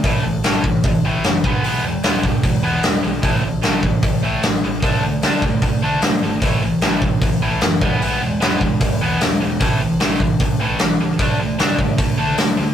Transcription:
<<
  \new Staff \with { instrumentName = "Distorted electric guitar" } { \clef bass \time 4/4 \key e \mixolydian \tempo 4 = 150 <a, e a>8 <a, e>8 <a, e a>8 <a, e>8 <a, e>8 <a, e a>8 <a, e>8 <e gis b>8 | <e gis b>8 <e gis>8 <e gis b>8 <e gis>8 <e gis>8 <e gis b>8 <e gis>8 <e gis>8 | <a, e a>8 <a, e>8 <a, e a>8 <a, e>8 <a, e>8 <a, e a>8 <a, e>8 <a, e>8 | <d a d'>8 <d a>8 <d a d'>8 <d a>8 <d a>8 <d a d'>8 <d a>8 <d a>8 |
<a, e a>8 <a, e>8 <a, e a>8 <a, e>8 <a, e>8 <a, e a>8 <a, e>8 <e gis b>8 | <e gis b>8 <e gis>8 <e gis b>8 <e gis>8 <e gis>8 <e gis b>8 <e gis>8 <e gis>8 | <a, e a>8 <a, e>8 <a, e a>8 <a, e>8 <a, e>8 <a, e a>8 <a, e>8 <a, e>8 | <d a d'>8 <d a>8 <d a d'>8 <d a>8 <d a>8 <d a d'>8 <d a>8 <d a>8 | }
  \new Staff \with { instrumentName = "Picked electric bass" } { \clef bass \time 4/4 \key e \mixolydian a,,8 a,,8 a,,8 a,,8 a,,8 a,,8 fis,,8 e,,8 | b,,8 e,,8 e,,8 e,,8 e,,8 e,8 e,,8 b,,8 | a,,8 a,,8 a,,8 a,,8 a,,8 a,,8 a,,8 a,,8 | d,8 d,8 d,8 d,8 d,8 d8 d,8 gis,,8 |
a,,8 a,,8 a,,8 a,,8 a,,8 a,,8 fis,,8 e,,8 | b,,8 e,,8 e,,8 e,,8 e,,8 e,8 e,,8 e,,8 | a,,8 a,,8 a,,8 a,,8 a,,8 a,,8 a,,8 cis,8 | d,8 d,8 d,8 d,8 d,8 d8 d,8 d,8 | }
  \new DrumStaff \with { instrumentName = "Drums" } \drummode { \time 4/4 <hho bd>4 <hho sn>8 bd8 <hho bd>4 <hho sn>8 bd8 | hho4 <hho sn>8 bd8 <hho bd>4 <hho sn>4 | <hho bd>4 <hho sn>8 bd8 <hho bd>4 <hho sn>4 | <hho bd>4 <hho sn>8 bd8 <hho bd>4 <hho sn>4 |
<hho bd>4 <hho sn>8 bd8 <hho bd>4 <hho sn>8 bd8 | hho4 <hho sn>8 bd8 <hho bd>4 <hho sn>4 | <hho bd>4 <hho sn>8 bd8 <hho bd>4 <hho sn>4 | <hho bd>4 <hho sn>8 bd8 <hho bd>4 <hho sn>4 | }
>>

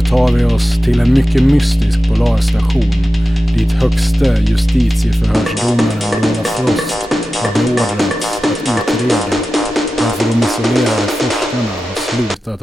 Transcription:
<<
  \new Staff \with { instrumentName = "FM bass" } { \clef bass \time 4/4 \key c \mixolydian \tempo 4 = 136 a,,1~ | a,,1~ | a,,1 | r8 a,,8 r8 a,,8 r8 a,,8 r8 a,,8 |
r8 a,,8 r8 a,,8 r8 a,,8 r8 a,,8 | r8 a,,8 r8 a,,8 r8 a,,8 r8 a,,8 | r8 a,,8 r8 a,,8 r2 | }
  \new DrumStaff \with { instrumentName = "Drums" } \drummode { \time 4/4 hh16 hh16 hh16 hh16 hh16 hh16 hh16 hh16 hh16 hh16 hh16 hh16 hh16 hh16 hh16 hh16 | hh16 hh16 hh16 hh16 hh16 hh16 hh16 hh16 hh16 hh16 hh16 hh16 hh16 hh16 hh16 hh16 | hh16 hh16 hh16 hh16 hh16 hh16 hh16 hh16 hh16 hh16 hh16 hh16 hh16 hh16 hh16 hh16 | <hh bd sn>16 <hh ss>16 hho16 hh16 <hh bd ss sn>16 hh16 hho16 <hh ss>16 <hh bd sn>16 hh16 <hho ss>16 hh16 <hh bd sn>16 <hh ss>16 hho16 hh16 |
<hh bd ss sn>16 hh16 hho16 <hh ss>16 <hh bd sn>16 hh16 <hho ss>16 hh16 <hh bd sn>16 <hh ss>16 hho16 hh16 <hh bd ss sn>16 hh16 hho16 <hh ss>16 | <hh bd sn>16 hh16 <hho sn>16 hh16 <hh bd sn>16 hh16 <hho sn>16 hh16 <hh bd sn>16 hh16 <hho sn>16 hh16 <hh bd sn>16 hh16 <hho sn>16 hh16 | <hh bd sn>16 <hh sn>16 <hho sn>16 <hh sn>16 <hh bd sn>16 <hh sn>16 <hho sn>16 <hh sn>16 r4 sn16 sn8 sn16 | }
>>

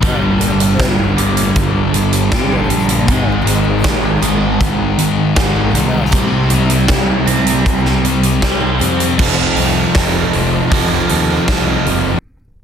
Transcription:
<<
  \new Staff \with { instrumentName = "Overdriven electric guitar" } { \time 4/4 \key g \minor \tempo 4 = 79 <g, d g bes d' bes'>1 | <aes, ees aes c' ees' aes'>1 | <c g bes e' g'>1 | <f c' ees' a'>4 <f c' ees' a'>4 <f c' ees' a'>8 <c' ees' a'>8 <f c' ees' a'>4 | }
  \new Staff \with { instrumentName = "Distorted electric guitar" } { \clef bass \time 4/4 \key g \minor <g, d g>8 <d g>8 <g, d g>8 <d g>8 <g, d g>8 <d g>8 <g, d g>8 <d g>8 | <aes, ees aes>8 <ees aes>8 <aes, ees aes>8 <ees aes>8 <aes, ees aes>8 <ees aes>8 <aes, ees aes>8 <ees aes>8 | <c g c'>8 <g c'>8 <c g c'>8 <g c'>8 <c g c'>8 <g c'>8 <c g c'>8 <g c'>8 | <f, c f>8 <c f>8 <f, c f>8 <c f>8 <f, c f>8 <c f>8 <f, c f>8 <c f>8 | }
  \new Staff \with { instrumentName = "Overdriven electric guitar" } { \clef bass \time 4/4 \key g \minor <g, d g>4. <g, d g>4. <g, d g>4 | <aes, ees aes>4. <aes, ees aes>4. <aes, ees aes>4 | <c g c'>4. <c g c'>4. <c g c'>4 | <f, c f>2 <f, c f>2 | }
  \new Staff \with { instrumentName = "Picked electric bass" } { \clef bass \time 4/4 \key g \minor g,,8 g,,8 g,,8 g,,8 g,,8 g,,8 r8 bes,,8 | aes,,8 aes,,8 aes,,8 aes,,8 aes,,8 aes,,8 aes,,8 c,8 | c,8 c,8 c,8 c,8 r8 c,8 r8 f,8 | f,,8 c,8 f,,8 f,,8 f,,8 ees,8 c,8 ges,,8 | }
  \new DrumStaff \with { instrumentName = "Drums" } \drummode { \time 4/4 <hh bd>8 hh16 hh16 <hh bd sn>8 hh16 hh16 <hh bd>8 hh16 hh16 <hh bd sn>8 hh16 hh16 | <hh bd>8 hh8 <hh bd sn>8 hh8 <hh bd>8 hh8 <hh bd sn>8 hh8 | <hh bd>8 hh16 hh16 <hh bd sn>8 hh16 hh16 <hh bd>16 sn16 hh16 hh16 <hh bd sn>8 hh16 hh16 | <cymc bd>8 hho8 <hho bd sn>8 hho8 <hho bd>8 hho8 <hho bd sn>8 hho8 | }
>>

